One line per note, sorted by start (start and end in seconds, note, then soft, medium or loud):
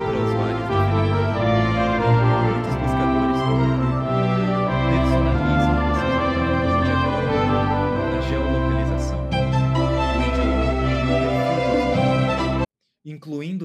0.00 0.66 G4 medium
0.00 0.36 A4 medium
0.05 0.62 A1 medium
0.05 0.62 A2 medium
0.27 0.69 C4 soft
0.27 0.69 F4 soft
0.27 0.69 F5 soft
0.38 0.42 A4 medium
0.48 0.69 F4 medium
0.69 1.26 G1 medium
0.69 1.27 G2 medium
0.69 0.90 A#3 soft
0.69 1.33 E4 medium
0.69 0.90 E4 soft
0.69 0.79 G4 medium
0.69 0.91 G5 soft
0.91 1.33 A#3 medium
0.91 1.33 E4 soft
0.91 1.12 A4 medium
0.91 1.34 G5 medium
1.12 1.22 A#4 medium
1.34 1.92 A1 medium
1.34 1.92 A2 medium
1.34 2.00 F4 medium
1.34 1.77 D5 loud
1.56 1.98 C4 medium
1.56 1.99 F4 medium
1.56 1.98 F5 medium
1.77 1.99 C5 medium
1.99 2.58 A#1 medium
1.99 2.58 A#2 medium
1.99 2.66 D4 medium
1.99 2.20 D4 medium
1.99 2.21 F4 medium
1.99 2.21 A#4 loud
1.99 2.21 F5 medium
2.21 2.65 D4 medium
2.21 2.66 F4 medium
2.21 2.43 G4 medium
2.21 2.66 F5 medium
2.43 2.53 A4 medium
2.65 3.26 C2 medium
2.65 3.26 C3 medium
2.65 3.66 E4 medium
2.65 3.44 G4 medium
2.89 3.56 C4 soft
2.89 3.56 E4 soft
2.89 3.29 G5 soft
3.34 3.94 C2 medium
3.34 3.94 C3 medium
3.34 3.55 C6 medium
3.47 3.57 A4 medium
3.56 4.02 C4 soft
3.56 4.01 E4 soft
3.56 3.62 A#4 medium
3.56 3.79 A#5 medium
3.68 3.79 C5 medium
3.78 3.90 E5 medium
3.78 4.02 A5 soft
3.91 4.02 D5 medium
4.01 4.65 B1 medium
4.01 4.65 B2 medium
4.01 4.64 D4 medium
4.01 4.64 G4 medium
4.01 4.64 G4 soft
4.01 4.46 E5 medium
4.01 4.65 G5 soft
4.45 4.68 D5 medium
4.68 5.34 C2 medium
4.68 5.34 C3 medium
4.68 5.33 C4 medium
4.68 5.33 E4 medium
4.68 5.34 E4 medium
4.68 4.90 C5 medium
4.68 5.33 G5 soft
4.89 5.11 D5 medium
5.11 5.21 C5 medium
5.32 5.98 D2 medium
5.32 5.98 B3 medium
5.32 5.97 D4 medium
5.32 5.97 F4 medium
5.32 5.75 F5 medium
5.32 5.98 F5 medium
5.75 5.97 D5 medium
5.97 6.62 E1 medium
5.97 6.62 E2 medium
5.97 6.62 C4 medium
5.97 7.28 C4 medium
5.97 6.62 E4 medium
5.97 6.19 C5 loud
5.97 7.91 G5 medium
6.19 6.41 D5 medium
6.40 6.61 C5 medium
6.62 7.26 F1 medium
6.62 7.27 F2 medium
6.62 7.27 A3 medium
6.62 7.26 D4 medium
6.62 6.83 D5 medium
6.84 7.06 C5 medium
7.05 7.28 B4 medium
7.27 7.95 G1 medium
7.27 7.95 G2 medium
7.27 7.95 B3 medium
7.27 7.93 D4 medium
7.27 7.50 A4 medium
7.49 7.72 G4 medium
7.72 7.95 B4 medium
7.95 9.09 C2 soft
7.95 9.09 C3 soft
7.95 8.57 C4 medium
7.95 8.57 E4 medium
7.95 8.95 E4 medium
7.95 9.09 C5 medium
7.95 9.08 G5 soft
8.62 8.84 E4 medium
8.86 9.09 D4 medium
9.09 9.32 C4 soft
9.30 11.91 C2 medium
9.30 9.94 C3 medium
9.30 11.91 C3 medium
9.30 9.52 C5 medium
9.30 11.26 E5 medium
9.30 9.38 G5 medium
9.52 9.62 C5 medium
9.52 9.60 A5 medium
9.75 9.83 C4 medium
9.75 9.83 E4 medium
9.75 9.98 D5 medium
9.75 9.83 B5 medium
9.98 10.20 C5 medium
9.98 10.19 A5 medium
10.19 10.42 B4 medium
10.19 10.27 G5 medium
10.41 10.50 C4 medium
10.41 10.50 E4 medium
10.41 10.49 F5 medium
10.45 10.65 A4 medium
10.62 10.87 G4 medium
10.62 10.70 E5 medium
10.84 10.94 F4 medium
10.84 11.06 D5 medium
11.06 11.16 B3 medium
11.06 11.16 D4 medium
11.06 11.29 G4 medium
11.06 11.28 E5 medium
11.27 11.94 B4 medium
11.27 11.51 D5 medium
11.27 11.92 F5 medium
11.52 11.73 C5 medium
11.73 11.81 B3 medium
11.73 11.81 D4 medium
11.73 11.95 D5 medium
11.92 12.65 C2 medium
11.92 12.65 C3 medium
11.92 12.56 C3 medium
11.92 12.27 C5 medium
11.92 12.60 E5 medium
11.92 12.26 G5 medium
12.28 12.32 C5 medium
12.28 12.33 A5 medium
12.37 12.47 C4 medium
12.37 12.47 E4 medium
12.37 12.45 D5 medium
12.37 12.46 B5 medium
12.60 12.65 C5 medium
12.60 12.65 A5 medium